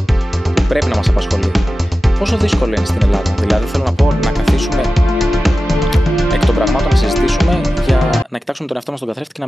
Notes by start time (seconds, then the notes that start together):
0.09 F1 F3 C4 F4 G4 A4, kick, closed hi-hat
0.21 closed hi-hat
0.33 F2, closed hi-hat
0.45 F2 F3 C4 F4 G4 A4, closed hi-hat
0.57 F1, kick, snare, closed hi-hat
0.70 closed hi-hat
0.82 F2 F3 C4 F4 G4 A4, closed hi-hat
0.94 F2, closed hi-hat
1.06 F1, kick, closed hi-hat
1.18 F3 C4 F4 G4 A4, closed hi-hat
1.31 F2, closed hi-hat
1.43 F2, closed hi-hat
1.55 F1, kick, snare, closed hi-hat
1.67 F3 C4 F4 G4 A4, closed hi-hat
1.79 F2, closed hi-hat
1.92 F2, closed hi-hat
2.04 F1 F3 C4 F4 G4 A4, kick, closed hi-hat
2.16 closed hi-hat
2.28 F2, closed hi-hat
2.40 F2 F3 C4 F4 G4 A4, closed hi-hat
2.53 F1, kick, snare, closed hi-hat
2.65 closed hi-hat
2.77 F2 F3 C4 F4 G4 A4, closed hi-hat
2.89 F2, closed hi-hat
3.01 F1, kick, closed hi-hat
3.14 F3 C4 F4 G4 A4, snare, closed hi-hat
3.26 F2, closed hi-hat
3.38 F2, closed hi-hat
3.50 F1, kick, snare, closed hi-hat
3.62 F3 C4 F4 G4 A4, closed hi-hat
3.74 F2, closed hi-hat
3.87 F2, closed hi-hat
3.99 D2 F3 A3 D4 A4, kick, closed hi-hat
4.11 A3, closed hi-hat, high tom
4.23 D1 D4, closed hi-hat
4.35 D1 F4, closed hi-hat
4.48 D2 F3, kick, snare, closed hi-hat
4.60 A3 F4, closed hi-hat
4.72 D1 D4, closed hi-hat
4.84 D1 F4, closed hi-hat
4.96 D2 F3 F4, kick, closed hi-hat
5.09 A3, closed hi-hat
5.21 D1 D4, closed hi-hat
5.33 D1 F4, closed hi-hat
5.45 D2 F3, kick, snare, closed hi-hat
5.58 A3, closed hi-hat
5.70 D1 D4 A4, closed hi-hat, high tom
5.82 D1 F4, closed hi-hat
5.94 D2 F3 G3, kick, closed hi-hat
6.06 A3 F4, closed hi-hat, high tom
6.18 D1 D4, closed hi-hat
6.31 D1 F4, closed hi-hat
6.43 D2 F3, kick, snare, closed hi-hat
6.55 A3 D#4, closed hi-hat
6.67 D1 D4, closed hi-hat
6.79 D1 F4 G4, closed hi-hat
6.91 D2 F3, kick, closed hi-hat
7.04 A3 F4, snare, closed hi-hat
7.16 D1 D4, closed hi-hat
7.28 D1 F4, closed hi-hat
7.40 D2 F3, kick, snare, closed hi-hat
7.53 A3, closed hi-hat, high tom
7.65 D1 D4, closed hi-hat
7.77 D1 F4, closed hi-hat
7.89 A#1 D3 F3 A#3 C4 F4, kick, closed hi-hat
8.01 A#3, closed hi-hat, high tom
8.13 A#2 C4, closed hi-hat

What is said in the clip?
που πρέπει να μας απασχολεί. Πόσο δύσκολο είναι στην Ελλάδα; Δηλαδή θέλω να πω να καθίσουμε εκ των πραγμάτων να συζητήσουμε για να κοιτάξουμε τον εαυτό μας στον καθρέφτη και να